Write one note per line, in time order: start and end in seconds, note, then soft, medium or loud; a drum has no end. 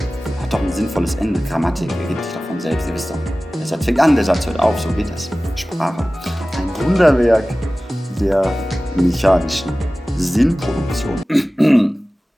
0.00 0.24 B1 loud
0.00 0.52 B3 loud
0.00 0.53 D#4 medium
0.00 0.55 F#4 medium
0.00 0.55 A#4 medium
0.00 0.39 C#5 loud
0.00 0.55 D#5 loud
0.13 shaker medium
0.26 0.40 C#2 medium
0.26 cross-stick loud
0.26 open hi-hat medium
0.26 high bongo medium
0.26 low bongo medium
0.26 shaker loud
0.40 0.52 B1 medium
0.40 shaker medium
0.52 0.92 C#2 loud
0.52 1.40 B3 medium
0.52 1.41 D#4 medium
0.52 1.41 F4 medium
0.52 1.41 G#4 medium
0.52 1.42 C#5 loud
0.52 kick loud
0.52 low conga medium
0.52 shaker medium
0.68 shaker medium
0.80 open hi-hat soft
0.80 low bongo medium
0.80 low conga medium
0.80 shaker medium
0.95 1.32 C#2 loud
0.95 cross-stick medium
0.95 low bongo medium
0.95 shaker medium
1.08 kick medium
1.08 high bongo medium
1.08 shaker medium
1.22 shaker medium
1.35 1.86 C#3 loud
1.35 kick medium
1.35 open hi-hat medium
1.35 high bongo soft
1.35 shaker loud
1.50 shaker medium
1.62 kick loud
1.62 low conga medium
1.62 shaker medium
1.78 mid tom loud
1.78 shaker medium
1.88 2.15 F2 loud
1.88 2.16 B3 medium
1.88 2.16 D#4 medium
1.88 2.15 F4 medium
1.88 2.16 G#4 medium
1.88 2.18 C#5 loud
1.88 snare medium
1.88 open hi-hat medium
1.88 shaker loud
2.04 mid tom medium
2.04 low bongo medium
2.04 shaker soft
2.15 2.61 A#3 loud
2.15 2.61 F4 medium
2.15 2.62 F#4 medium
2.15 2.62 G#4 medium
2.15 2.62 D5 loud
2.70 3.11 D#2 loud
2.70 3.58 C#4 medium
2.70 3.59 F4 medium
2.70 3.59 F#4 medium
2.70 3.60 A#4 medium
2.70 3.60 D#5 loud
2.70 kick loud
2.70 low conga medium
2.70 shaker medium
2.86 shaker medium
2.98 open hi-hat soft
2.98 low bongo medium
2.98 low conga medium
2.98 shaker medium
3.14 3.50 D#2 loud
3.14 low bongo medium
3.14 shaker medium
3.26 kick medium
3.26 high bongo medium
3.26 shaker medium
3.41 shaker medium
3.53 4.04 D#3 loud
3.53 open hi-hat medium
3.53 shaker medium
3.68 shaker medium
3.80 kick loud
3.80 low conga medium
3.80 shaker medium
3.96 cross-stick medium
3.96 shaker medium
4.06 4.33 D#2 medium
4.06 4.62 C#4 medium
4.06 4.61 F#4 medium
4.06 4.63 A#4 medium
4.06 4.62 F5 medium
4.06 4.63 F#5 loud
4.06 open hi-hat medium
4.06 shaker loud
4.23 low bongo medium
4.23 shaker soft
4.35 4.60 D#2 medium
4.35 kick loud
4.35 clap medium
4.35 high bongo medium
4.35 shaker medium
4.50 shaker medium
4.61 4.76 E2 loud
4.61 5.49 B3 medium
4.61 5.50 E4 medium
4.61 5.50 F#4 medium
4.61 5.51 G#4 medium
4.61 4.70 D5 medium
4.61 cross-stick loud
4.61 open hi-hat medium
4.61 high bongo medium
4.61 low bongo medium
4.61 shaker loud
4.71 5.54 D#5 loud
4.77 4.89 D#2 medium
4.77 shaker medium
4.89 5.29 E2 loud
4.89 kick loud
4.89 low conga medium
4.89 shaker medium
5.04 shaker medium
5.17 open hi-hat soft
5.17 low bongo medium
5.17 low conga medium
5.17 shaker medium
5.32 5.68 E2 loud
5.32 cross-stick medium
5.32 low bongo medium
5.32 shaker medium
5.44 kick medium
5.44 high bongo medium
5.44 shaker medium
5.59 shaker medium
5.71 6.22 E3 loud
5.71 open hi-hat medium
5.71 shaker medium
5.87 shaker medium
5.99 6.13 G#5 medium
5.99 6.13 E6 medium
5.99 kick loud
5.99 low conga medium
5.99 shaker medium
6.14 6.26 F#5 medium
6.14 6.25 D#6 medium
6.14 shaker medium
6.26 6.76 E2 loud
6.26 6.41 E5 medium
6.26 6.40 C#6 medium
6.26 snare medium
6.26 open hi-hat medium
6.26 shaker loud
6.41 6.53 D#5 medium
6.41 6.53 B5 medium
6.41 low bongo medium
6.41 shaker soft
6.53 6.68 C#5 medium
6.53 6.67 A#5 medium
6.53 kick loud
6.53 clap medium
6.53 high bongo medium
6.53 shaker medium
6.68 6.94 B4 medium
6.68 6.94 G#5 medium
6.68 shaker medium
6.79 7.06 B1 loud
6.79 7.67 B3 medium
6.79 7.68 D#4 medium
6.79 7.68 F#4 medium
6.79 7.69 A#4 medium
6.79 7.69 D#5 loud
6.79 cross-stick loud
6.79 open hi-hat medium
6.79 high bongo medium
6.79 low bongo medium
6.79 shaker loud
6.95 snare medium
6.95 shaker medium
7.08 7.47 B1 loud
7.08 kick loud
7.08 low conga medium
7.08 shaker medium
7.23 shaker medium
7.35 open hi-hat soft
7.35 low bongo medium
7.35 low conga medium
7.35 shaker medium
7.50 7.87 B1 loud
7.50 low bongo medium
7.50 shaker medium
7.62 kick medium
7.62 high bongo medium
7.62 shaker medium
7.77 shaker medium
7.90 8.40 B2 loud
7.90 open hi-hat medium
7.90 shaker medium
8.04 shaker medium
8.17 kick loud
8.17 low conga medium
8.17 shaker medium
8.32 cross-stick medium
8.32 shaker medium
8.43 8.69 B1 medium
8.43 9.10 B3 medium
8.43 8.51 C#4 medium
8.43 9.11 F#4 medium
8.43 9.11 A#4 medium
8.43 9.12 F#5 loud
8.43 open hi-hat medium
8.43 shaker loud
8.50 9.14 D#4 medium
8.59 low bongo medium
8.59 shaker soft
8.71 8.97 B1 loud
8.71 kick loud
8.71 clap medium
8.71 high bongo medium
8.71 shaker medium
8.86 shaker medium
8.98 9.13 C#2 medium
8.98 cross-stick loud
8.98 open hi-hat medium
8.98 high bongo medium
8.98 low bongo medium
8.98 shaker loud
9.13 9.25 B1 loud
9.13 shaker medium
9.25 9.65 C#2 loud
9.25 10.13 B3 medium
9.25 10.14 D#4 medium
9.25 10.14 F4 medium
9.25 10.14 G#4 medium
9.25 10.15 C#5 loud
9.25 kick loud
9.25 low conga medium
9.25 shaker medium
9.41 shaker medium
9.53 open hi-hat soft
9.53 low bongo medium
9.53 low conga medium
9.53 shaker medium
9.68 10.05 C#2 loud
9.68 cross-stick medium
9.68 low bongo medium
9.68 shaker medium
9.80 kick medium
9.80 high bongo medium
9.80 shaker medium
9.95 shaker medium
10.08 10.33 C#3 loud
10.08 kick medium
10.08 open hi-hat medium
10.08 shaker medium
10.23 shaker medium
10.35 10.49 C#2 loud
10.35 kick loud
10.35 low conga medium
10.35 shaker medium
10.50 mid tom loud
10.50 shaker medium
10.61 10.76 B1 medium
10.61 10.89 B3 medium
10.61 10.89 D#4 medium
10.61 10.87 F4 medium
10.61 10.89 G#4 medium
10.61 10.91 C#5 loud
10.61 snare medium
10.61 open hi-hat medium
10.61 shaker loud
10.77 10.89 C#2 medium
10.77 mid tom medium
10.77 low bongo medium
10.77 shaker soft
10.88 11.03 A#1 loud
10.88 11.23 A#3 loud
10.88 11.23 F4 medium
10.88 11.23 F#4 medium
10.88 11.23 G#4 medium
10.88 11.23 D5 loud
10.88 kick loud
10.88 high tom medium
10.88 high bongo medium
10.88 shaker medium
11.04 11.16 G#1 medium
11.04 mid tom medium
11.04 shaker medium
11.17 mid tom loud
11.17 open hi-hat medium
11.17 high bongo medium
11.17 low bongo medium
11.17 shaker medium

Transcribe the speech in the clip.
hat doch ein sinnvolles Ende, Grammatik ergibt sich doch von selbst, ihr wisst doch, der Satz fängt an, der Satz hört auf, so geht das. Sprache. Ein Wunderwerk der mechanischen Sinnproduktion.